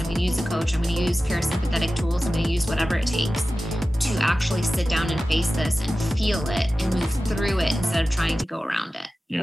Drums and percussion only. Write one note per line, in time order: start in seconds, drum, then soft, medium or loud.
0.05 closed hi-hat medium
0.15 kick loud
0.15 closed hi-hat medium
0.28 closed hi-hat medium
0.38 open hi-hat loud
0.38 mid tom medium
0.50 closed hi-hat medium
0.61 kick loud
0.61 closed hi-hat medium
0.73 closed hi-hat medium
0.84 open hi-hat loud
0.96 closed hi-hat medium
1.07 kick loud
1.07 closed hi-hat medium
1.19 closed hi-hat medium
1.30 open hi-hat loud
1.42 closed hi-hat medium
1.53 kick loud
1.53 clap loud
1.53 closed hi-hat medium
1.65 closed hi-hat medium
1.65 mid tom medium
1.76 open hi-hat loud
1.88 closed hi-hat medium
1.99 kick loud
1.99 closed hi-hat medium
2.11 closed hi-hat medium
2.22 open hi-hat loud
2.22 mid tom loud
2.34 closed hi-hat medium
2.45 kick loud
2.45 closed hi-hat medium
2.57 closed hi-hat medium
2.67 open hi-hat loud
2.80 closed hi-hat soft
2.90 kick loud
2.90 closed hi-hat medium
3.02 closed hi-hat medium
3.13 open hi-hat loud
3.25 closed hi-hat medium
3.36 kick loud
3.36 clap loud
3.36 closed hi-hat medium
3.48 closed hi-hat medium
3.48 mid tom medium
3.59 open hi-hat loud
3.71 closed hi-hat medium
3.82 kick loud
3.82 closed hi-hat medium
3.94 closed hi-hat medium
4.05 open hi-hat loud
4.05 mid tom loud
4.17 closed hi-hat medium
4.28 kick loud
4.28 closed hi-hat medium
4.40 closed hi-hat medium
4.51 open hi-hat loud
4.63 closed hi-hat medium
4.74 kick loud
4.74 closed hi-hat medium
4.86 closed hi-hat soft
4.96 open hi-hat loud
5.08 closed hi-hat soft
5.19 kick loud
5.19 clap loud
5.19 closed hi-hat medium
5.31 closed hi-hat medium
5.31 mid tom loud
5.42 open hi-hat loud
5.54 closed hi-hat soft
5.65 kick loud
5.65 closed hi-hat medium
5.77 closed hi-hat medium
5.88 open hi-hat loud
5.88 mid tom loud
6.00 closed hi-hat medium
6.11 kick loud
6.11 closed hi-hat medium
6.23 closed hi-hat medium
6.34 open hi-hat loud
6.46 closed hi-hat soft
6.57 kick loud
6.57 closed hi-hat medium
6.69 closed hi-hat soft
6.80 open hi-hat loud
6.92 closed hi-hat medium
7.03 kick loud
7.03 clap loud
7.03 closed hi-hat medium
7.15 closed hi-hat medium
7.15 mid tom loud
7.25 open hi-hat loud
7.38 closed hi-hat medium
7.48 kick loud
7.48 closed hi-hat medium
7.60 closed hi-hat medium
7.71 open hi-hat loud
7.71 mid tom loud
7.83 closed hi-hat medium
7.94 kick loud
7.94 closed hi-hat medium
8.06 closed hi-hat medium
8.17 open hi-hat loud
8.29 closed hi-hat medium
8.40 kick loud
8.40 closed hi-hat medium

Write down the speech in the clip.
I'm going to use a coach. I'm going to use parasympathetic tools. I'm going to use whatever it takes to actually sit down and face this and feel it and move through it instead of trying to go around it Yeah.